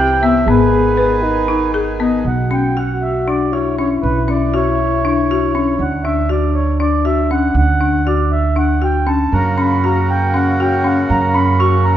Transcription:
0.00 0.44 C2 medium
0.00 0.44 E3 medium
0.00 0.45 C4 medium
0.00 0.18 G4 medium
0.00 0.20 G4 medium
0.00 0.45 G4 medium
0.00 0.25 G5 loud
0.22 0.44 B3 medium
0.22 0.48 E5 medium
0.46 2.22 G#1 medium
0.46 2.24 D#3 medium
0.46 2.24 B3 medium
0.46 0.90 B3 medium
0.46 2.24 G#4 medium
0.46 1.25 G#4 loud
0.46 1.71 B4 medium
0.97 1.40 B4 medium
1.23 2.00 D#4 medium
1.48 1.70 D#4 medium
1.74 1.96 G#4 medium
2.00 2.22 B3 medium
2.00 2.27 D#5 medium
2.25 3.99 B1 medium
2.25 3.55 F#4 medium
2.25 2.53 F#5 medium
2.51 2.72 C#4 medium
2.51 2.78 G5 medium
2.77 3.19 F#4 medium
2.77 3.03 F#5 medium
3.02 3.28 E5 medium
3.27 3.49 D4 medium
3.27 3.54 D5 medium
3.52 5.78 E4 medium
3.52 3.74 F#4 medium
3.52 3.76 C#5 medium
3.79 4.00 C#4 medium
3.79 3.90 C#5 medium
4.03 5.75 B1 medium
4.03 4.29 B4 medium
4.28 4.50 C#4 medium
4.28 4.55 D5 medium
4.54 4.96 F#4 medium
4.54 5.83 C#5 medium
5.05 5.26 D4 medium
5.31 5.51 F#4 medium
5.55 5.75 C#4 medium
5.79 7.51 D2 medium
5.79 9.03 D4 medium
5.79 6.06 F#5 medium
6.04 6.25 D4 medium
6.04 6.30 E5 medium
6.29 6.71 F#4 medium
6.29 6.55 D5 medium
6.54 6.78 C#5 medium
6.80 7.01 D4 medium
6.80 7.06 D5 medium
7.05 7.26 F#4 medium
7.05 7.31 E5 medium
7.31 7.51 C#4 medium
7.31 7.56 F#5 medium
7.54 9.29 D2 medium
7.54 8.08 F#5 medium
7.81 8.01 D4 medium
8.07 8.49 F#4 medium
8.07 8.32 D5 medium
8.32 8.57 E5 medium
8.56 8.77 D4 medium
8.56 8.83 F#5 medium
8.82 9.03 F#4 medium
8.82 9.09 G5 medium
9.07 9.28 C#4 medium
9.07 9.34 A5 medium
9.32 11.06 F#2 medium
9.32 11.97 C#3 medium
9.32 11.97 A#3 medium
9.32 11.97 C#4 medium
9.32 11.97 F#4 medium
9.32 9.59 A#5 medium
9.58 9.79 C#4 medium
9.58 9.85 B5 medium
9.84 10.26 F#4 medium
9.84 10.10 A#5 medium
10.10 10.36 G5 medium
10.34 10.55 C#4 medium
10.34 10.61 F#5 medium
10.60 10.81 F#4 medium
10.60 10.86 G5 medium
10.84 11.06 C#4 medium
10.84 11.11 F#5 medium
11.10 11.97 F#2 medium
11.10 11.36 A#5 medium
11.34 11.55 C#4 medium
11.34 11.60 B5 medium
11.59 11.97 F#4 medium
11.59 11.85 C#6 medium
11.84 11.97 A#5 medium

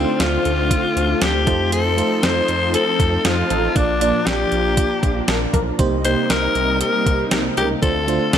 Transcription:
0.00 0.41 D3 medium
0.00 1.45 D3 medium
0.00 1.45 A3 medium
0.00 1.46 A3 medium
0.00 0.22 C4 medium
0.00 1.45 C4 medium
0.00 1.49 D4 medium
0.00 1.47 D#4 soft
0.00 1.45 F4 medium
0.00 1.47 F4 medium
0.00 1.48 C5 medium
0.20 0.38 D2 loud
0.20 1.24 F4 medium
0.20 snare loud
0.20 closed hi-hat medium
0.45 0.73 D2 loud
0.45 closed hi-hat medium
0.71 kick medium
0.71 closed hi-hat medium
0.96 1.15 D2 loud
0.96 closed hi-hat medium
1.21 1.49 D2 loud
1.21 1.32 F3 medium
1.21 1.32 D4 medium
1.21 1.72 G4 medium
1.21 1.32 A4 loud
1.21 snare loud
1.21 closed hi-hat medium
1.46 2.02 F2 medium
1.46 5.75 F3 medium
1.46 1.69 F3 medium
1.46 1.87 A3 medium
1.46 3.74 C4 medium
1.46 1.88 D#4 medium
1.46 3.74 D#4 medium
1.46 1.69 D#4 loud
1.46 1.88 F4 medium
1.46 3.74 A4 medium
1.46 1.69 A4 loud
1.46 1.88 C5 medium
1.46 kick loud
1.46 closed hi-hat medium
1.72 2.25 A4 loud
1.72 closed hi-hat medium
1.97 2.71 A3 medium
1.97 2.71 D#4 medium
1.97 2.71 F4 medium
1.97 2.71 C5 medium
1.97 closed hi-hat medium
2.23 2.42 F2 loud
2.23 2.74 C5 loud
2.23 snare loud
2.23 closed hi-hat medium
2.48 2.76 F2 loud
2.48 closed hi-hat medium
2.74 3.27 A4 loud
2.74 closed hi-hat medium
3.00 3.18 F2 loud
3.00 kick medium
3.00 closed hi-hat medium
3.25 3.43 F2 medium
3.25 3.36 F3 medium
3.25 3.36 D#4 loud
3.25 3.78 F4 loud
3.25 3.36 A4 loud
3.25 snare loud
3.25 closed hi-hat medium
3.50 3.69 A1 medium
3.50 3.72 F3 medium
3.50 3.72 D#4 medium
3.50 3.72 A4 loud
3.50 closed hi-hat medium
3.75 4.13 A#1 loud
3.75 4.48 A#2 medium
3.75 3.94 A#3 medium
3.75 5.77 A#3 medium
3.75 3.94 D4 medium
3.75 5.77 D4 medium
3.75 4.29 D4 medium
3.75 3.94 F4 medium
3.75 3.94 D5 medium
3.75 kick loud
3.75 closed hi-hat medium
4.01 4.74 A#3 medium
4.01 4.75 D4 medium
4.01 4.75 F4 medium
4.01 4.75 D5 medium
4.01 closed hi-hat medium
4.27 4.45 A#1 loud
4.27 5.29 G4 medium
4.27 snare loud
4.27 closed hi-hat medium
4.52 4.80 A#1 loud
4.52 closed hi-hat medium
4.77 kick medium
4.77 closed hi-hat medium
5.03 5.21 A#1 loud
5.03 kick medium
5.03 closed hi-hat medium
5.28 5.47 A#1 loud
5.28 5.39 F3 loud
5.28 5.39 D4 medium
5.28 5.39 A#4 loud
5.28 snare loud
5.28 closed hi-hat medium
5.53 5.72 B1 medium
5.53 5.75 F3 medium
5.53 5.76 D4 medium
5.53 5.76 A#4 loud
5.53 kick medium
5.53 closed hi-hat medium
5.79 6.16 C2 medium
5.79 6.51 C3 medium
5.79 7.81 C3 medium
5.79 7.81 G3 medium
5.79 5.97 A#3 medium
5.79 7.81 A#3 medium
5.79 5.97 D#4 medium
5.79 7.81 D#4 medium
5.79 5.98 G4 medium
5.79 5.98 C5 medium
5.79 kick loud
5.79 closed hi-hat medium
6.04 6.78 A#3 medium
6.04 6.78 D#4 medium
6.04 6.78 G4 medium
6.04 6.31 C5 loud
6.04 6.78 C5 medium
6.04 closed hi-hat medium
6.30 6.48 C2 medium
6.30 6.81 A#4 medium
6.30 snare loud
6.30 closed hi-hat medium
6.55 6.83 C2 medium
6.55 closed hi-hat medium
6.81 7.28 A#4 medium
6.81 closed hi-hat medium
7.06 7.25 C2 loud
7.06 kick medium
7.06 closed hi-hat medium
7.31 7.50 C2 loud
7.31 7.43 G3 medium
7.31 7.43 D#4 medium
7.31 7.43 A#4 loud
7.31 snare loud
7.31 closed hi-hat medium
7.57 7.76 C#2 medium
7.57 7.79 G3 medium
7.57 7.79 D#4 medium
7.57 7.69 G4 medium
7.57 7.79 A#4 loud
7.57 closed hi-hat medium
7.82 8.19 D2 loud
7.82 8.38 D3 medium
7.82 8.01 A3 medium
7.82 8.38 A3 medium
7.82 8.38 C4 medium
7.82 8.01 D4 medium
7.82 8.01 F4 medium
7.82 8.38 F4 medium
7.82 8.30 A4 loud
7.82 8.01 C5 medium
7.82 kick loud
7.82 closed hi-hat medium
8.07 8.38 A3 medium
8.07 8.38 D4 medium
8.07 8.38 F4 medium
8.07 8.38 C5 medium
8.07 closed hi-hat medium
8.33 8.38 D2 loud
8.33 8.38 A4 loud
8.33 snare loud
8.33 closed hi-hat medium

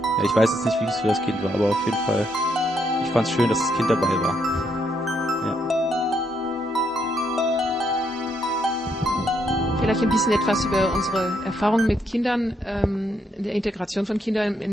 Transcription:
0.00 2.31 B3 medium
0.00 9.02 E4 medium
0.00 9.02 G4 medium
0.00 5.66 E5 loud
0.00 0.20 B5 medium
0.25 0.41 C6 medium
0.46 0.62 D6 medium
0.67 0.82 E5 medium
0.88 1.04 F#5 medium
1.09 1.48 G5 medium
1.71 1.87 B5 medium
1.93 2.32 G5 medium
2.35 5.67 E3 medium
2.35 5.67 C4 medium
2.35 2.50 C6 medium
2.56 2.72 F#5 medium
2.77 3.16 G5 medium
3.40 3.55 B5 medium
3.61 3.76 C6 medium
3.82 3.97 D6 medium
4.03 4.18 C6 medium
4.24 4.39 D6 medium
4.44 4.84 E6 medium
5.07 5.23 G6 medium
5.29 5.68 E6 medium
5.70 9.03 B3 medium
5.70 5.86 E5 loud
5.70 11.88 E5 loud
5.91 6.07 F#5 medium
6.12 6.52 G5 medium
6.75 6.91 B5 medium
6.96 7.12 C6 medium
7.17 7.33 D6 medium
7.38 7.54 E5 medium
7.59 7.75 F#5 medium
7.80 8.20 G5 medium
8.43 8.59 B5 medium
8.64 9.03 G5 medium
9.06 11.88 E3 medium
9.06 11.88 C4 medium
9.06 11.88 E4 medium
9.06 11.88 G4 medium
9.06 9.22 C6 medium
9.27 9.43 F#5 medium
9.48 9.87 G5 medium
10.11 10.27 B5 medium
10.32 10.48 C6 medium
10.53 10.69 D6 medium
10.74 10.90 C6 medium
10.95 11.11 D6 medium
11.16 11.55 E6 medium
11.79 11.88 G6 medium

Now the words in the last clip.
ja, ich weiß jetzt nicht, wie es für das Kind war, aber auf jeden Fall, ich fand es schön, dass das Kind dabei war. Ja. Vielleicht ein bisschen etwas über unsere Erfahrung mit Kindern, ähm, der Integration von Kindern im